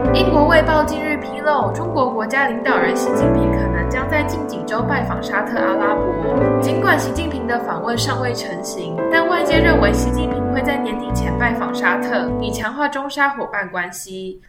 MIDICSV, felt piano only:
0, 0, Header, 1, 2, 480
1, 0, Start_track
1, 0, Tempo, 789474
1, 26, Time_signature, 4, 2, 24, 8
1, 7680, End_track
2, 0, Start_track
2, 0, Title_t, "Felt piano"
2, 0, Program_c, 0, 0
2, 0, Control_c, 0, 64, 127
2, 0, Note_on_c, 0, 59, 72
2, 11, Note_on_c, 0, 60, 67
2, 28, Note_on_c, 0, 62, 69
2, 33, Control_c, 0, 64, 0
2, 49, Note_on_c, 0, 67, 81
2, 127, Control_c, 0, 64, 127
2, 1424, Note_off_c, 0, 59, 0
2, 1434, Note_off_c, 0, 60, 0
2, 1443, Note_off_c, 0, 62, 0
2, 1453, Note_off_c, 0, 67, 0
2, 1619, Note_on_c, 0, 69, 62
2, 1622, Note_on_c, 0, 60, 55
2, 1701, Note_off_c, 0, 69, 0
2, 1703, Note_off_c, 0, 60, 0
2, 1705, Note_on_c, 0, 67, 73
2, 1708, Note_on_c, 0, 59, 68
2, 1850, Note_off_c, 0, 67, 0
2, 1852, Note_off_c, 0, 59, 0
2, 1862, Note_on_c, 0, 71, 66
2, 1868, Note_on_c, 0, 62, 57
2, 1903, Note_on_c, 0, 57, 73
2, 1926, Note_on_c, 0, 61, 67
2, 1934, Note_off_c, 0, 62, 0
2, 1943, Note_on_c, 0, 62, 72
2, 1954, Control_c, 0, 64, 0
2, 1963, Note_on_c, 0, 64, 76
2, 2060, Control_c, 0, 64, 127
2, 2088, Note_off_c, 0, 71, 0
2, 3351, Note_off_c, 0, 61, 0
2, 3360, Note_off_c, 0, 62, 0
2, 3370, Note_off_c, 0, 64, 0
2, 3380, Note_on_c, 0, 73, 71
2, 3382, Note_on_c, 0, 64, 53
2, 3527, Note_off_c, 0, 73, 0
2, 3528, Note_off_c, 0, 64, 0
2, 3545, Note_on_c, 0, 71, 76
2, 3546, Note_on_c, 0, 62, 58
2, 3580, Note_off_c, 0, 57, 0
2, 3770, Note_off_c, 0, 62, 0
2, 3770, Note_off_c, 0, 71, 0
2, 3783, Note_on_c, 0, 69, 64
2, 3788, Note_on_c, 0, 61, 53
2, 3837, Note_on_c, 0, 59, 67
2, 3858, Note_on_c, 0, 60, 66
2, 3873, Control_c, 0, 64, 0
2, 3878, Note_on_c, 0, 62, 64
2, 3896, Note_on_c, 0, 67, 88
2, 3993, Control_c, 0, 64, 127
2, 4009, Note_off_c, 0, 69, 0
2, 4011, Note_off_c, 0, 61, 0
2, 5057, Note_off_c, 0, 67, 0
2, 5459, Note_on_c, 0, 72, 66
2, 5462, Note_on_c, 0, 64, 54
2, 5541, Note_off_c, 0, 72, 0
2, 5543, Note_off_c, 0, 64, 0
2, 5543, Note_on_c, 0, 76, 77
2, 5549, Note_on_c, 0, 67, 59
2, 5689, Note_off_c, 0, 76, 0
2, 5692, Note_off_c, 0, 67, 0
2, 5701, Note_on_c, 0, 74, 66
2, 5704, Note_on_c, 0, 66, 55
2, 5747, Note_off_c, 0, 59, 0
2, 5749, Note_on_c, 0, 61, 68
2, 5757, Note_off_c, 0, 60, 0
2, 5760, Note_off_c, 0, 62, 0
2, 5769, Note_on_c, 0, 62, 68
2, 5786, Note_on_c, 0, 64, 65
2, 5793, Control_c, 0, 64, 0
2, 5807, Note_on_c, 0, 69, 82
2, 5890, Control_c, 0, 64, 127
2, 5927, Note_off_c, 0, 74, 0
2, 5929, Note_off_c, 0, 66, 0
2, 7663, Note_off_c, 0, 61, 0
2, 7673, Note_off_c, 0, 62, 0
2, 7680, Note_off_c, 0, 64, 0
2, 7680, Note_off_c, 0, 69, 0
2, 7680, End_track
0, 0, End_of_file